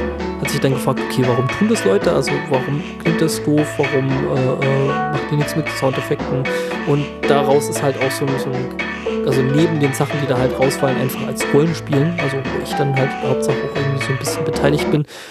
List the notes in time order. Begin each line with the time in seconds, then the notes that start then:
Already playing: D2 E3 G3 C#4 E4 B4 E5
0.19 F#3 G3 C#4 E4 F#4 A4 F#5, short guiro
0.44 D3 A3 B3 F#4, high bongo, high timbale, long guiro, claves
0.71 A3 B3 F#4 A4 B4, high bongo
0.97 D3 A3 B3 F#4 A4, high bongo, high timbale, low timbale, short guiro
1.22 A1 C#4 C#5 E5, high bongo, high timbale, short guiro
1.49 muted nylon-string guitar stroke, high bongo, high timbale, long guiro, claves
1.74 G3 C#4 E4 B4 C#5 E5, high bongo, high timbale
2.01 D2 E3 G3 C#4 E4, high bongo, low bongo, low timbale, short guiro
2.26 F#3 G3 C#4 E4 F#4 A4 F#5, high timbale, short guiro, claves
2.53 D3 F#3 A3 B3 F#4 F#5, high bongo, high timbale, long guiro
2.79 A3 B3 F#4, high bongo
3.04 D3 A3 B3 F#4 A4 B4, high bongo, high timbale, low timbale, short guiro, claves
3.31 A1, high bongo, short guiro
3.57 C#4 C#5 E5, muted nylon-string guitar stroke, high bongo, high timbale, long guiro
3.83 G3 C#4 E4 C#5 E5, high bongo, high timbale, claves
4.09 D2 E3 G3 C#4 E4, high bongo, low bongo, high timbale, low timbale, short guiro
4.36 F#3 G3 C#4 E4 F#4 E5 F#5, short guiro
4.62 D3 A3 B3 F#4 D5, high bongo, high timbale, long guiro, claves
4.88 A3 B3 F#4 A4 B4, high bongo
5.14 D3 A3 B3 F#4 A4, high bongo, high timbale, low timbale, short guiro
5.40 A1 C#4 C#5 D5 E5, high bongo, high timbale, short guiro
5.66 C#5, muted nylon-string guitar stroke, high bongo, high timbale, long guiro, claves
5.92 G3 C#4 E4 C#5 E5, high bongo, high timbale
6.18 D2 E3 G3 C#4 E4, high bongo, low bongo, low timbale, short guiro
6.45 F#3 G3 C#4 E4 F#4 B4 F#5, high timbale, short guiro, claves
6.71 D3 F#3 A3 B3 F#4 A4 F#5, high bongo, high timbale, long guiro
6.96 A3 B3 D4 F#4, high bongo
7.23 D3 A3 B3 F#4 A4 B4, high bongo, high timbale, low timbale, short guiro, claves
7.49 A1 A4, high bongo, short guiro
7.75 C#4 C#5 E5, muted nylon-string guitar stroke, high bongo, high timbale, long guiro
7.79 G4
8.01 G3 C#4 E4 C#5 E5, high bongo, high timbale, claves
8.27 D2 E3 G3 C#4 E4, high bongo, low bongo, high timbale, low timbale, short guiro
8.53 F#3 G3 C#4 E4 F#4 F#5, short guiro
8.79 D3 A3 B3 F#4, high bongo, high timbale, long guiro, claves
9.05 A3 B3 F#4 A4 B4, high bongo
9.31 D3 A3 B3 F#4, high bongo, high timbale, low timbale, short guiro
9.49 B4
9.57 A1 C#4 A4 C#5 E5, high bongo, high timbale, short guiro
9.75 F#4
9.83 G4, muted nylon-string guitar stroke, high bongo, high timbale, long guiro, claves
10.01 G#4
10.09 G3 C#4 E4 A4 C#5 E5, high bongo, high timbale
10.26 B4
10.36 D2 E3 G3 C#4 E4 C#5, high bongo, low bongo, low timbale, short guiro
10.52 D5
10.61 F#3 G3 C#4 E4 F#4 E5 F#5, high timbale, short guiro, claves
10.79 F#5
10.88 D3 F#3 A3 B3 F#4 F#5, high bongo, high timbale, long guiro
10.92 E5
11.14 A3 B3 F#4, high bongo
11.40 D3 A3 B3 F#4 A4 B4, high bongo, high timbale, low timbale, short guiro, claves
11.66 A1, high bongo, short guiro
11.92 C#4 C#5 E5, muted nylon-string guitar stroke, high bongo, high timbale, long guiro
12.18 G3 C#4 E4 C#5 E5, high bongo, high timbale, claves
12.44 D2 E3 G3 C#4 E4, high bongo, low bongo, high timbale, low timbale, short guiro
12.70 F#3 G3 C#4 E4 F#4 F#5 G5, short guiro
12.96 D3 A3 B3 F#4 F#5, high bongo, high timbale, long guiro, claves
13.22 A3 B3 F#4 A4 B4 D5, high bongo
13.48 D3 A3 B3 F#4 C#5, high bongo, high timbale, low timbale, short guiro
13.74 A1 C#4 C#5 E5, high bongo, high timbale, short guiro
14.01 muted nylon-string guitar stroke, high bongo, high timbale, long guiro, claves
14.26 G3 C#4 E4 C#5 E5, high bongo, high timbale
14.52 D2 E3 G3 C#4 E4, high bongo, low bongo, low timbale, short guiro
14.79 F#3 G3 C#4 E4 F#4 F#5, low timbale, short guiro, claves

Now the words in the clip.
Hat sich dann gefragt, okay, warum tun das Leute? Also warum klingt das doof? Warum äh, äh, macht die nichts mit Soundeffekten? Und daraus ist halt auch so ein, so ein, also neben den Sachen, die da halt rausfallen, einfach als Rollenspielen, also wo ich dann halt Hauptsache auch irgendwie so ein bisschen beteiligt bin